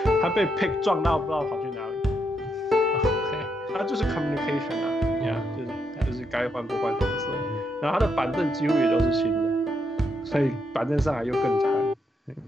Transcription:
0.00 4.01 E3 soft
0.05 0.66 A2 medium
0.05 2.70 A4 medium
0.05 kick medium
0.41 1.39 G4 soft
1.05 1.65 A2 medium
1.05 kick medium
1.41 1.71 G4 soft
1.72 2.37 G4 soft
2.04 2.64 A2 medium
2.04 kick medium
2.38 3.68 G4 soft
2.71 3.04 A4 loud
3.03 3.63 A2 medium
3.03 4.04 B4 medium
3.03 kick medium
3.69 3.99 G4 soft
4.02 4.62 E2 medium
4.02 11.94 E3 soft
4.02 7.96 B3 soft
4.02 4.36 E4 medium
4.02 kick medium
4.37 4.70 D4 medium
4.70 5.35 E4 medium
5.01 5.61 E2 medium
5.01 kick medium
5.36 5.68 D4 soft
5.69 6.33 D4 soft
6.00 6.60 E2 medium
6.00 kick medium
6.34 7.31 D4 soft
6.70 7.01 G4 medium
6.99 7.60 E2 medium
6.99 8.67 B4 medium
6.99 kick medium
7.33 7.96 D4 soft
7.99 8.59 E2 medium
7.99 8.33 E4 medium
7.99 kick medium
8.34 8.67 D4 medium
8.69 9.66 E4 loud
9.00 9.59 E2 medium
9.00 kick medium
9.67 10.30 D4 soft
9.98 10.58 E2 medium
9.98 kick medium
10.32 11.63 D4 soft
10.98 11.58 E2 medium
10.98 kick medium
11.33 11.94 G4 medium
11.64 11.94 D4 soft

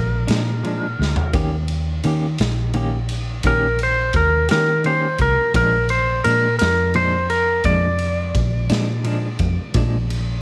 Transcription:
0.00 0.26 A#1 medium
0.00 1.31 A#4 loud
0.27 0.95 A#2 medium
0.27 0.50 F3 soft
0.27 0.50 G#3 medium
0.27 0.49 D4 medium
0.27 snare loud
0.27 ride medium
0.63 0.85 A#2 medium
0.63 0.85 F3 medium
0.63 0.86 G#3 medium
0.63 0.86 D4 medium
0.63 ride medium
0.99 1.15 D2 medium
0.99 snare medium
1.16 floor tom medium
1.33 2.00 D#2 medium
1.33 1.55 D#3 medium
1.33 1.55 A#3 medium
1.33 1.55 C#4 medium
1.33 1.55 G4 medium
1.33 kick loud
1.33 ride medium
1.68 ride medium
2.04 2.25 D#3 medium
2.04 2.37 D#3 medium
2.04 2.25 A#3 medium
2.04 2.26 C#4 medium
2.04 2.26 G4 medium
2.04 ride medium
2.38 3.41 A#1 loud
2.38 snare loud
2.38 ride medium
2.74 2.95 D#3 medium
2.74 2.95 A#3 medium
2.74 2.96 C#4 medium
2.74 2.96 G4 medium
2.74 ride medium
3.09 ride medium
3.43 4.10 A#1 medium
3.43 3.66 D#3 medium
3.43 3.66 A#3 medium
3.43 3.66 C#4 medium
3.43 3.80 A#4 medium
3.43 kick medium
3.43 ride medium
3.47 3.67 G4 medium
3.79 ride medium
3.83 4.15 C5 medium
4.13 4.47 D#2 medium
4.13 4.49 A#4 medium
4.13 kick medium
4.13 ride medium
4.49 5.17 D#3 medium
4.49 4.71 A#3 soft
4.49 4.71 C#4 soft
4.49 4.70 G4 medium
4.49 4.84 A#4 medium
4.49 snare loud
4.49 ride medium
4.84 5.06 D#3 medium
4.84 5.06 A#3 medium
4.84 5.06 C#4 medium
4.84 5.07 G4 medium
4.84 5.19 C5 medium
4.84 ride medium
5.18 5.36 C2 medium
5.18 5.55 A#4 medium
5.18 kick medium
5.18 ride medium
5.54 6.21 A#1 medium
5.54 5.76 A#2 medium
5.54 5.76 F3 medium
5.54 5.76 G#3 medium
5.54 5.77 D4 medium
5.54 5.89 A#4 medium
5.54 kick loud
5.54 ride medium
5.89 6.24 C5 medium
5.89 ride medium
6.24 6.46 A#2 medium
6.24 6.58 A#2 medium
6.24 6.46 F3 soft
6.24 6.46 G#3 medium
6.24 6.47 D4 medium
6.24 6.57 A#4 medium
6.24 ride medium
6.59 7.62 F2 loud
6.59 6.93 A#4 medium
6.59 snare medium
6.59 ride medium
6.94 7.16 A#2 medium
6.94 7.16 F3 medium
6.94 7.17 G#3 medium
6.94 7.17 D4 medium
6.94 7.29 C5 loud
6.94 ride medium
7.30 7.64 A#4 medium
7.30 ride medium
7.64 8.31 F2 medium
7.64 7.86 A#2 medium
7.64 7.87 F3 medium
7.64 7.87 G#3 medium
7.64 7.87 D4 medium
7.64 9.72 D5 loud
7.64 kick medium
7.64 ride medium
7.99 ride soft
8.35 8.68 A#1 medium
8.35 kick medium
8.35 ride medium
8.70 9.36 A#2 medium
8.70 8.92 F3 soft
8.70 8.92 G#3 medium
8.70 8.91 D4 medium
8.70 snare medium
8.70 ride medium
9.04 9.26 A#2 medium
9.04 9.26 F3 medium
9.04 9.27 G#3 medium
9.04 9.27 D4 medium
9.04 ride medium
9.39 9.56 F2 medium
9.39 kick medium
9.39 ride medium
9.74 10.41 A#1 medium
9.74 9.96 A#2 medium
9.74 9.97 F3 medium
9.74 9.97 G#3 medium
9.74 9.97 D4 medium
9.74 kick loud
9.74 ride medium
10.10 ride medium

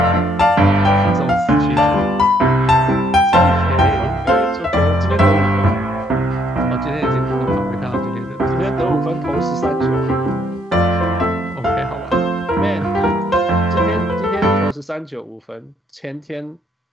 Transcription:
0.00 0.14 F1 medium
0.00 0.14 F2 loud
0.00 0.37 A4 medium
0.00 0.37 D5 medium
0.00 0.39 F5 medium
0.13 0.38 F3 soft
0.13 0.38 A3 soft
0.13 0.39 D4 soft
0.39 0.83 D5 medium
0.39 0.83 F5 medium
0.39 0.85 A5 loud
0.57 0.97 G1 medium
0.57 0.97 G2 medium
0.85 1.29 B4 medium
0.85 1.29 D5 medium
0.85 1.31 G5 medium
1.04 1.29 F3 medium
1.04 1.29 B3 medium
1.04 1.30 D4 medium
1.29 1.49 F5 medium
1.49 1.88 D2 medium
1.49 1.88 D3 medium
1.77 2.20 D5 medium
1.77 2.20 F5 medium
1.77 2.23 A5 loud
1.94 2.20 G3 soft
1.94 2.20 B3 soft
1.94 2.20 F4 medium
2.20 2.67 B5 loud
2.40 2.80 C2 medium
2.40 2.80 C3 medium
2.69 3.15 A5 loud
2.88 3.13 G3 medium
2.88 3.13 C4 soft
2.88 3.14 E4 medium
3.14 3.33 G5 loud
3.33 3.70 F1 medium
3.33 3.70 F2 medium
3.33 3.77 C5 medium
3.33 3.77 F5 medium
3.33 3.79 A5 loud
3.78 4.16 C1 medium
3.78 4.16 C2 medium
3.78 4.25 G5 medium
4.27 4.53 A3 soft
4.27 4.53 C4 soft
4.27 4.52 F4 soft
4.27 4.61 A4 medium
4.27 4.62 C5 medium
4.27 4.63 F5 medium
4.64 4.73 E5 medium
4.73 5.10 F1 medium
4.73 5.10 F2 medium
4.73 5.09 D5 medium
5.11 5.19 C5 medium
5.19 5.57 G1 medium
5.19 5.58 G2 medium
5.19 6.53 G4 medium
5.19 6.53 C5 medium
5.19 6.57 E5 loud
5.63 5.99 A1 medium
5.63 5.98 A2 medium
6.10 6.45 C2 medium
6.10 6.45 C3 medium
6.56 6.91 B1 medium
6.56 6.91 B2 medium
7.02 7.39 C2 soft
7.02 7.39 C3 medium
7.02 7.29 C4 medium
7.02 7.30 A4 medium
7.30 7.48 B3 soft
7.30 7.49 G4 soft
7.47 7.85 G1 soft
7.47 7.85 G2 soft
7.47 7.92 E4 soft
7.47 7.94 B4 medium
7.93 8.19 E3 soft
7.93 8.20 G3 soft
7.93 8.20 C4 soft
7.93 8.38 E4 soft
7.93 8.40 C5 medium
8.40 8.77 C2 medium
8.40 8.77 C3 medium
8.40 8.75 C4 soft
8.40 8.77 G4 medium
8.78 9.21 B3 soft
8.78 9.24 F4 medium
8.88 9.27 D3 medium
9.24 9.33 E4 medium
9.33 9.59 F3 soft
9.33 9.60 B3 soft
9.33 9.61 F4 medium
9.62 9.92 C4 soft
9.62 9.94 G4 medium
9.80 10.19 C3 medium
9.80 10.08 E4 soft
9.93 10.07 A4 medium
10.08 10.25 C4 medium
10.08 10.73 G4 medium
10.25 10.51 E3 soft
10.25 10.52 G3 soft
10.25 10.51 C4 soft
10.71 11.11 F2 medium
10.71 10.99 A3 soft
10.71 10.98 F4 medium
10.71 11.00 D5 medium
11.01 11.18 E4 soft
11.01 11.19 C5 medium
11.20 11.46 F3 soft
11.20 11.46 A3 soft
11.20 11.46 C4 soft
11.20 11.63 A4 medium
11.20 11.65 E5 medium
11.64 12.03 C2 medium
11.64 12.08 A4 medium
11.64 12.11 F5 medium
12.12 12.37 F3 soft
12.12 12.37 A3 soft
12.12 12.37 C4 soft
12.12 12.46 F4 medium
12.12 12.48 C5 medium
12.49 12.83 E4 medium
12.49 12.85 A#4 medium
12.57 12.96 G2 medium
12.84 12.94 F4 medium
12.95 13.04 G4 medium
13.04 13.29 E3 soft
13.04 13.29 G3 soft
13.04 13.29 A#3 soft
13.04 13.30 E4 soft
13.04 13.31 A#4 medium
13.32 13.75 F4 medium
13.32 13.76 C5 medium
13.49 13.88 F2 medium
13.49 13.76 A3 soft
13.77 14.08 E4 medium
13.77 14.09 C5 medium
13.95 14.21 F3 soft
13.95 14.21 A3 soft
14.10 14.23 B4 medium
14.24 14.32 A4 medium
14.33 14.42 G4 medium
14.42 14.71 G2 medium
14.42 14.69 B3 soft
14.42 14.68 D4 medium
14.42 14.69 A4 medium

